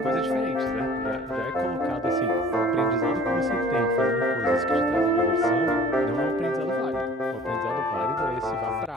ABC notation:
X:1
M:3/4
L:1/8
Q:1/4=122
K:F
V:1 name="Flute"
f f f f e e | f f f f f f | f f f f e e | f f f f f f |
e e e e e e | a4 g2 |]
V:2 name="Clarinet"
A4- A z | z2 d2 c2- | c4 B2 | A6 |
G4- G z | A A A A A A |]
V:3 name="Oboe"
A A G A B c | A A A A A A | G G G G G G | A A A A B B |
G G G G G G | c d e f e2 |]
V:4 name="French horn"
C4 z2 | C D E F E2 | D C B,3 z | C D E F E D |
D2 C3 z | F F F F F F |]
V:5 name="Bassoon" clef=bass
C, C, C, C, C, C, | F,, F,, F,, F,, A,, A,, | B,, B,, B,, B,, C, C, | F,, F,, F,, F,, B,, B,, |
C, C, C, C, C, C, | F,, F,, F,, F,, A,, A,, |]